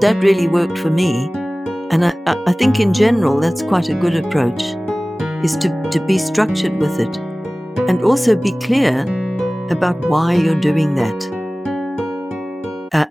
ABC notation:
X:1
M:4/4
L:1/8
Q:1/4=93
K:F#
V:1 name="Nylon-string guitar"
[F,A] C A F C A F A | [G,,G] B, G D F, G D G | [D,A] C A D F, A D A | [B,,B] C B D F, B D B |
[F,A] C A F C A F A |]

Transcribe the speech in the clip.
that really worked for me. And I, I I think in general, that's quite a good approach is to, to be structured with it and also be clear about why you're doing that. Uh,